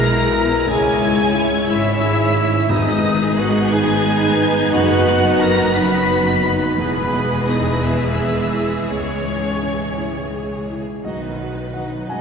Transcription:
Already playing: B1 E2 B2 G#3 B3 E4 A#4 B4 A#5 A#6
0.00 E4 G#4
0.17 G#4
0.34 E4
0.51 B3
0.67 C#2 G#3 G#4 C#5 G#5 G#6
0.85 C#4
1.01 G#2 E4
1.19 G#4
1.35 C#4 E4
1.52 C#4
1.67 G#1 G#2 G#3 E4 E5 E6
1.86 C#4
2.02 E4 G#4
2.18 G#4
2.36 E4
2.54 C#4
2.69 G#1 G#2 B3 D#4 G#4 B4 D#5 D#6
3.04 D#3
3.38 B3 F#4 F#5 F#6
3.70 D#4 G#4 G#5 G#6
4.06 B4
4.40 D#4
4.73 F#1 F#2 F#4 F#5 F#6
5.09 F#3
5.39 B3 A#4 A#5 A#6
5.73 D#4 B4 B5 B6
6.10 B4
6.43 D#4
6.76 E1 E2 E3 G#3 B3 G#4 B4 B5
7.14 B2
7.47 B3 D#4 D#5 D#6
7.83 E4 E5 E6
8.18 G#4
8.54 E4
8.89 C#2 C#4 C#5 C#6
9.27 G#2
9.62 C#4
9.97 E4
10.34 G#4
10.70 E4
11.05 B1 D#3 D#4 F#4 B4 D#5
11.24 B3 D#4 B4
11.39 D#4 F#4 D#5
11.56 B3 D#4 B4
11.72 F#3 D#4 F#4 D#5 F#5
11.76 D#4
11.91 B3 D#4 B4
12.09 B1 G#3 C#4 D#4 F#4 D#5 G#5

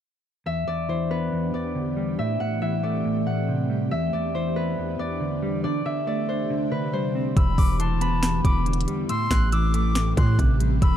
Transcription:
0.46 E2 E3 B3 D4 G4 E5
0.67 E2 D5
0.89 E3 C5
1.11 B3 B4
1.32 E2
1.54 E2 D5
1.75 D3
1.97 G3
2.18 A2 A3 C4 E5
2.40 A2 F#5
2.62 E3 E5
2.83 A3 D5
3.05 A2
3.27 A2 F#5
3.49 C3
3.70 G3
3.91 E2 E3 B3 D4 E5
4.13 E2 D5
4.34 E3 C5
4.56 B3 B4
4.78 E2
4.99 E2 D5
5.20 D3
5.43 G3
5.64 C3 D3 A3 G4 D5
5.85 D3 E5
6.07 A3 D5
6.29 D4 C5
6.50 D3
6.71 D3 B4
6.93 G3 C5
7.15 C4
7.36 E1 E2 D3 B3 E4 G4 B5 E6, kick, closed hi-hat
7.58 E1 E2 D6, kick, open hi-hat
7.79 E3 A5 C6, closed hi-hat
8.01 B3 B5, closed hi-hat
8.23 E2, finger snap, snare, closed hi-hat
8.44 E1 E2 B5 D6, kick, closed hi-hat
8.66 D3, closed hi-hat
8.73 closed hi-hat
8.81 closed hi-hat
8.87 G3, closed hi-hat
9.09 A2 E3 C4 G4 A4 C6 E6, closed hi-hat
9.31 A1 A2 F#6, finger snap, kick, snare, closed hi-hat
9.52 E3 D6 E6, closed hi-hat
9.74 A3 D6, closed hi-hat
9.95 A2, finger snap, snare, closed hi-hat
10.17 A2 C6 F#6, kick, closed hi-hat
10.39 A1 C3, kick, closed hi-hat
10.60 G3, closed hi-hat
10.82 E1 E2 D4 B4 B5 E6, kick, closed hi-hat

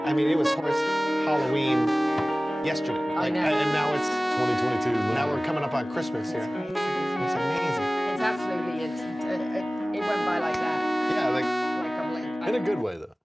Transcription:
Already playing: C#4 A#4
0.05 D#3
0.25 C#4
0.44 D#4 C#5
0.64 A#4
0.86 G3
1.07 D#4
1.27 A#4
1.47 D#4
1.66 D#3 G4
1.87 C#4 G4
2.08 D#4
2.28 A#4
2.49 G3
2.69 D#4
2.89 A#4
3.09 D#4
3.30 G#2
3.50 D#4 G#4
3.71 B3
3.91 D#4 F#4
4.11 B3
4.31 D#4
4.52 B3
4.72 D#4
4.92 B2 F#4
5.13 D#4
5.33 B3 D#4
5.53 D#4
5.74 B3
5.94 D#4
6.14 B3
6.34 D#4
6.55 F#3
6.75 E4 G#4
6.85 F#4
6.95 C#4
7.16 F#4
7.36 C#4 A#4
7.56 F#4
7.77 C#4 G#4
7.97 F#4
8.18 B2 F#4
8.38 D#4 F#4
8.58 B3
8.78 D#4
8.99 B3
9.19 D#4
9.39 B3
9.60 D#4
9.80 G#2
9.99 D#4 G#4
10.20 B3
10.40 D#4 F#4
10.61 B3
10.81 D#4
11.01 B3
11.22 D#4
11.41 B2 F#4
11.62 D#4
11.82 B3 D#4
12.03 D#4
12.23 B3
12.43 D#4
12.64 B3

